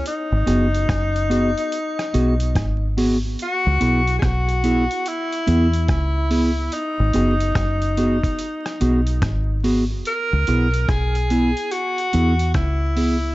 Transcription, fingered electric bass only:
X:1
M:4/4
L:1/16
Q:"Swing 16ths" 1/4=72
K:C#dor
V:1 name="Fingered electric bass" clef=bass
z G,,, F,,,2 F,,,3 z3 B,,,2 G,,,4 | z C,, B,,,2 B,,,3 z3 E,,2 C,,4 | z G,,, F,,,2 F,,,3 z3 B,,,2 G,,,4 | z C,, B,,,2 B,,,3 z3 E,,2 C,,4 |]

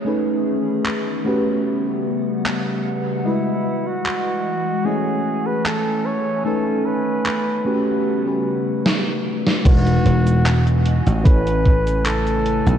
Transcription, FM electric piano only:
X:1
M:4/4
L:1/8
Q:1/4=75
K:E
V:1 name="FM electric piano"
[A,CDGB]3 [A,CF=GB]4- [A,CFGB] | [G,EFBd]4 [A,CEc]4 | [A,CDAB]3 [A,CF=GB]3 z2 | [G,DEFB]4 [A,CEAc]4 |]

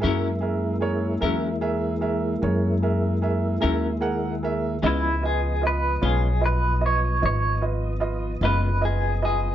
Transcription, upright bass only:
X:1
M:12/8
L:1/8
Q:3/8=50
K:Gb
V:1 name="Upright bass" clef=bass
G,,3 _F,,3 G,,3 E,,3 | D,,3 C,,3 A,,,3 G,,,3 |]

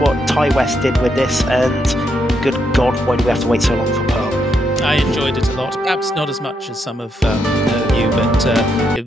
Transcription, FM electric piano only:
X:1
M:4/4
L:1/16
Q:1/4=134
K:Gm
V:1 name="FM electric piano"
[B,EG]2 [B,EG]2 z [B,EG]2 z [B,EG]2 z [B,EG]2 [B,EG]2 z | [B,DG]2 [B,DG]2 z [B,DG]2 z [B,DG]2 z [B,DB]2 [B,DG]2 z | [A,FG]2 [A,FG]2 z [A,FG]2 z [A,FG]2 z [A,FG]2 [A,FG]2 z | z16 |
[B,DGA]3 z [B,DGA]2 [B,DGA]3 z [B,DGA]2 z [B,DGA]2 z |]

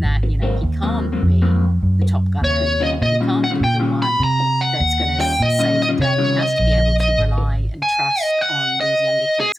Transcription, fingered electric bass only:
X:1
M:4/4
L:1/8
Q:"Swing" 1/4=101
K:Abmix
V:1 name="Fingered electric bass" clef=bass
A,,,2 E,,2 F,,2 G,,2 | E,,2 B,,2 B,,2 C,2 | E,,2 B,,2 C,2 B,,,2 | A,,,2 z6 |]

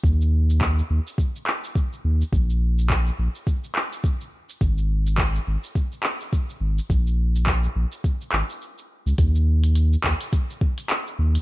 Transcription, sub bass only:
X:1
M:4/4
L:1/16
Q:"Swing 16ths" 1/4=105
K:Abmix
V:1 name="Sub bass" clef=bass
E,,4- E,, z E,, z6 z E,, z | B,,,4- B,,, z B,,, z8 z | A,,,4- A,,, z A,,, z6 z A,,, z | B,,,4- B,,, z B,,, z3 A,,, z4 D,, |
E,,4- E,, z E,, z6 z E,, z |]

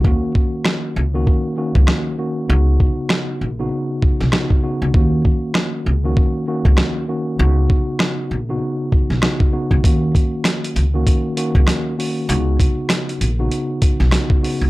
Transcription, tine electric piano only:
X:1
M:4/4
L:1/16
Q:"Swing 16ths" 1/4=98
K:Ebm
V:1 name="Tine electric piano"
[E,B,DG]6 z [E,B,DG]3 [E,B,DG]4 [E,B,DG]2 | [D,CEG]6 z [D,CEG]4- [D,CEG] [D,CEG]2 [D,CEG]2 | [E,B,DG]6 z [E,B,DG]3 [E,B,DG]4 [E,B,DG]2 | [D,CEG]6 z [D,CEG]4- [D,CEG] [D,CEG]2 [D,CEG]2 |
[E,B,DG]6 z [E,B,DG]3 [E,B,DG]4 [E,B,DG]2 | [D,CEG]6 z [D,CEG]4- [D,CEG] [D,CEG]2 [D,CEG]2 |]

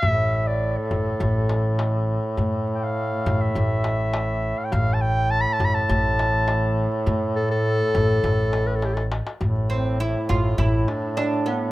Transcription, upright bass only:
X:1
M:4/4
L:1/8
Q:1/4=102
K:none
V:1 name="Upright bass" clef=bass
A,,,3 A,,, A,,,4 | A,,3 A,,, A,,,4 | A,,,3 A,,, A,,,4 | A,,3 A,,, A,,,4 |
A,,,3 A,,, A,,, z3 |]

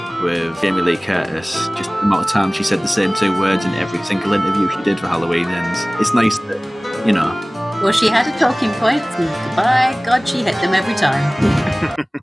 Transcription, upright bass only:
X:1
M:4/4
L:1/8
Q:"Swing" 1/4=201
K:F
V:1 name="Upright bass" clef=bass
C,,2 D,,2 E,,2 G,,2 | F,,2 A,,2 F,,2 C,,2 | _E,,2 C,,2 =B,,, z _A,,,2 | B,,,2 A,,, z D,,2 C,,2 |
=B,,,2 D,, z E,,2 =B,,2 | A,,2 ^G,,2 ^C,,2 ^G,,,2 | G,,,2 B,,,2 C,,2 G,,,2 | A,,,2 D,,2 F,,2 A,,2 |
B,, z F,,2 (3_E,, _D,, B,,, F,, z | _A,,2 G,,2 _E,,2 D,,2 |]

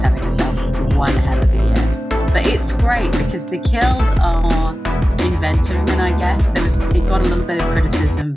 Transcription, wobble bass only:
X:1
M:4/4
L:1/8
Q:1/4=175
K:Am
V:1 name="Wobble bass" clef=bass
A,,, E,,,4- E,,, A,,,2 | z4 A,,,2 A,,,2- | A,,, E,,,2 z4 z | z4 E,,,2 E,,2- |
E,, D,,4- D,, E,,,2 | z4 E,,,2 E,,2 |]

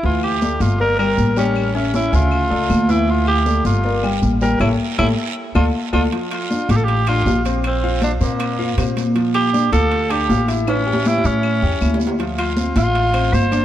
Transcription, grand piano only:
X:1
M:4/4
L:1/8
Q:1/4=158
K:Dm
V:1 name="Grand piano"
[E,Ee]2 [A,Ad]2 [B,Bd] [G,Gg]2 [G,Gg]- | [G,Gg] [^C^ce] [Cce] [^C,Ce]2 [A,Ad]2 [E,Ee] | [E,Ee]2 [A,Ad]2 [B,Bd] [G,Gg]2 [G,Gg] | [GA^c] z [GAc] z2 [FAd] z [FAd] |
[F,F]2 [Dd] [Ff]2 [Dd] [Ff] [Cc]- | [Cc] [Ff]2 [Cc]2 [Ff] [Cc]2 | [F,F]2 [Dd] [Ff]2 [Dd] [Ff] [Ee]- | [Ee] [Gg]2 [Ee]2 [Gg] [Ee]2 |
[F,F]2 [Cc] [Ff]2 [Cc] [Ff] [Dd] |]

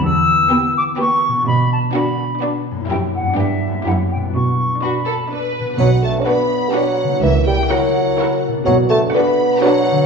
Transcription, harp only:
X:1
M:3/4
L:1/8
Q:1/4=125
K:Bm
V:1 name="Harp"
[E,B,G]6 | [B,,B,DF]6 | [F,,^A,EG]2 [G,,B,DG]2 [F,,A,EG]2 | [B,,B,DF]6 |
[B,,B,DF]6 | [C,^A,EF]6 | [B,,B,DF]6 |]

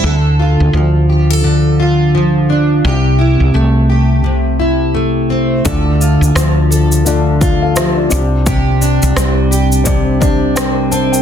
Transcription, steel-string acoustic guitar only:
X:1
M:4/4
L:1/16
Q:"Swing 16ths" 1/4=86
K:Dm
V:1 name="Steel-string acoustic guitar"
[D,A]2 F2 F,2 G A D,2 F2 F,2 D2 | [C,G]2 E2 A,2 G2 C,2 E2 A,2 C2 | [D,A]2 F2 F,2 A2 D,2 F2 F,2 z2 | [C,G]2 D2 G,2 G2 C,2 D2 G,2 C2 |]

